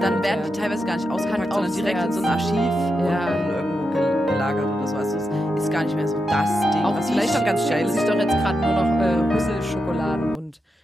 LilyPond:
\new Staff \with { instrumentName = "Grand piano" } { \time 6/8 \key aes \major \tempo 4. = 59 << { bes'4. ees''4. | g''8 f''4 ees''4 des''8 | c''4. r4. | \key ees \major aes''8 g''4 f''4 ees''8 |
g''8 f''4 ees''4. | } \\ { g,16 bes'16 ees'16 bes16 bes'16 ees'16 g16 bes'16 ees'16 bes16 bes'16 ees'16 | f,16 aes'16 f'16 des'16 aes'16 f'16 g,16 bes'16 ees'16 des'16 bes'16 ees'16 | aes,16 aes'16 ees'16 c'16 aes'16 ees'16 ees16 aes'16 ees'16 c'16 aes'16 ees'16 | aes,16 f'16 ees'16 c'16 f'16 ees'16 bes,16 aes'16 d'16 bes16 aes'16 d'16 |
ees,16 g'16 ees'16 bes16 g'16 ees'16 c,16 g'16 ees'16 bes16 g'16 ees'16 | } >> }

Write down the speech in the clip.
dann, dann werden die teilweise gar nicht ausgepackt, sondern direkt in Herz. so ein Archiv Ja. unten irgendwo gel gelagert oder so. Also es ist gar nicht mehr so das Ding, auch was die vielleicht auch schi- ganz schicken geil ist. sich doch jetzt gerade nur noch äh, Husselschokoladen und